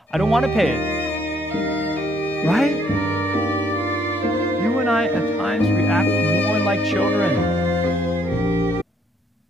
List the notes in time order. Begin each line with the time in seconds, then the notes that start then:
0.13 D#2 G4 D#5
0.61 G3 D#4 F4 A#4
1.08 D#4
1.50 G3 D#4 A#4 F5
1.96 G4 D#5
2.42 G3 D#4 G#4 A#4
2.87 G2 A#4 D5
3.33 A#3 D#4 G4 A#4
3.76 F4
4.22 A#3 D#4 A#4 C5
4.66 D#4 A#4
5.13 A#3 D4 D#4 A#4
5.58 G#2 C4 D#5
6.06 C4 D#4 G#4
6.46 D#4
6.92 C4 D#4 G#4 D5
7.36 F2 F4 C5
7.83 C4 F4 G#4
8.29 A#1 G4 A#4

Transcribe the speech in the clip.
I don't want to pay it. Right? You and I, at times, we act more like children.